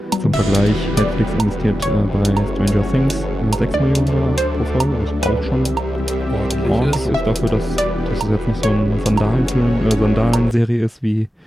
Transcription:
Already playing: E3 G3 B3 F#4 B4
0.12 closed hi-hat, high tom, low woodblock
0.24 mid tom
0.33 E1 E3 G3 B3 G4 B4 E5, crash, downlifter
0.55 closed hi-hat
0.66 closed hi-hat
0.97 D5, closed hi-hat
1.40 closed hi-hat, low woodblock
1.82 C#5, closed hi-hat
2.04 F#1 A3 C#4 F#4 C#5
2.25 closed hi-hat
2.37 closed hi-hat, low woodblock
2.67 closed hi-hat
3.10 closed hi-hat
3.53 closed hi-hat, low woodblock
3.74 D2 F#3 D4 A4 D5
3.95 closed hi-hat
4.07 closed hi-hat
4.38 C5, closed hi-hat
4.80 closed hi-hat, low woodblock
5.23 B4, closed hi-hat
5.44 C2 E3 G3 C4 G4 E5
5.65 closed hi-hat
5.77 closed hi-hat, low woodblock
6.08 closed hi-hat
6.51 closed hi-hat
6.93 closed hi-hat, low woodblock
7.14 E1 G3 B3 G4 B4 E5
7.36 closed hi-hat
7.47 closed hi-hat
7.78 D5, closed hi-hat
8.21 closed hi-hat, low woodblock
8.63 C#5, closed hi-hat
8.84 F#1 A3 C#4 F#4 C#5
9.06 closed hi-hat
9.17 closed hi-hat, low woodblock
9.48 closed hi-hat
9.91 closed hi-hat
10.33 closed hi-hat, low woodblock

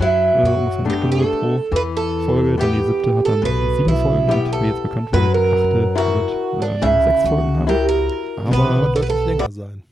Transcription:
0.00 F#2 F#3 E4
0.43 F#2 F#4
0.85 A3 B3 D4
0.90 G4
1.12 A4
1.72 E2 E3
1.76 B4
1.97 A4
2.58 B3 E4 G4
3.25 A4
3.42 B1 B2 B4
3.85 B1 E4
4.28 B3 E4 G4
4.53 A4
5.13 F#2 F#3 B4
5.34 A#4
5.95 E4 F#4 A#4
6.62 D4
6.82 C#2 C#3 E4
7.24 C#2 F#4
7.67 E4 F#4 G4 A#4
7.89 A#4
8.51 B1 B3 B4
8.96 A4
9.02 B4
9.10 A4
9.39 F#4 A4 B4 D5

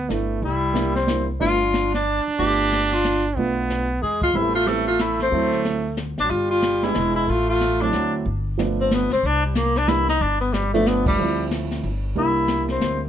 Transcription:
Already playing: B3
0.09 G1 A3 B3 D4 E4, snare, hi-hat pedal
0.42 C2 G3 E4, brush sweep, kick
0.73 G3 A#3 D4 E4, snare, hi-hat pedal
0.95 C4, snare
1.07 G3 A#3 D4 E4, snare, hi-hat pedal
1.39 G1 A3 B3 D4 F4, brush sweep, kick
1.73 snare, hi-hat pedal
1.94 D4, snare
2.27 muted upright bass stroke
2.39 G1 A3 B3 D4 F4 G4, brush sweep, kick
2.72 snare, hi-hat pedal
2.92 F4, snare
3.04 snare, hi-hat pedal
3.37 B1 A3 B3 D4 F4, brush sweep, kick
3.70 snare, hi-hat pedal
4.02 E2 G#3 G#4
4.22 F4, kick
4.34 A1 G3 A3 B3 C4 E4, brush sweep, kick
4.55 F4
4.66 G3 B3 C4 E4 A4, snare, hi-hat pedal
4.87 F4
4.99 E4, snare, hi-hat pedal
5.19 C4, snare
5.31 D2 F#3 A3 C4 E4, brush sweep, kick
5.52 snare
5.65 snare, hi-hat pedal
5.97 snare, hi-hat pedal
6.18 A1 D4, snare
6.23 F#3
6.30 G1 G3 F4, brush sweep, kick
6.51 F4
6.62 snare, hi-hat pedal
6.83 G#3 B3 D4 E4, snare
6.94 E1 G#3, snare, hi-hat pedal
7.16 E4
7.27 A1 A3 F4, brush sweep, kick
7.49 F4
7.61 snare, hi-hat pedal
7.81 F#3 A3 C4 D4 E4
7.92 D2 F#3, snare, hi-hat pedal
8.26 G1, brush sweep, kick
8.58 F3 A3 B3 D4, snare, hi-hat pedal
8.80 C4
8.91 B3, snare, hi-hat pedal
9.10 C#2 C4, snare
9.23 C2 D4, brush sweep, kick
9.46 G3
9.55 A#3, snare, hi-hat pedal
9.75 D4, snare
9.87 E3 G3 A#3 D4 E4, snare, hi-hat pedal
10.08 D#4, snare
10.21 G1 D4, brush sweep, kick
10.41 B3
10.53 G3, snare, hi-hat pedal
10.74 F3 A3 B3 D4, snare
10.86 B3, snare, hi-hat pedal
11.06 G3, kick, ride
11.19 D2 F3 A3 C4 E4, brush sweep
11.51 snare, hi-hat pedal
11.71 snare
11.84 G1
12.15 C2 G3 A#3 D4 E4, brush sweep, kick
12.48 snare, hi-hat pedal
12.68 C4, snare
12.81 D2, snare, hi-hat pedal

